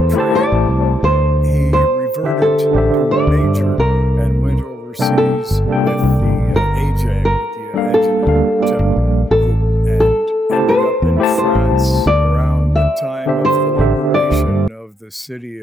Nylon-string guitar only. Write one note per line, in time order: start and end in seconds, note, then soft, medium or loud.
0.00 0.35 C5 loud
0.35 0.88 D5 loud
0.88 1.04 C5 loud
1.04 1.68 C5 loud
1.73 2.37 C5 medium
2.42 3.12 A4 medium
3.11 3.63 D5 medium
3.63 3.79 C5 medium
3.80 5.17 A#4 medium
5.18 5.86 A4 medium
5.87 6.51 D5 medium
6.56 7.24 A#4 loud
7.25 7.94 A#4 medium
7.94 8.58 A4 medium
8.62 9.27 D5 medium
9.31 9.96 A4 medium
10.00 10.65 A4 medium
10.69 11.37 C5 loud
11.38 12.07 C5 medium
12.07 12.71 D5 loud
12.75 13.40 E5 medium
13.45 14.09 C5 loud
14.14 14.68 D5 medium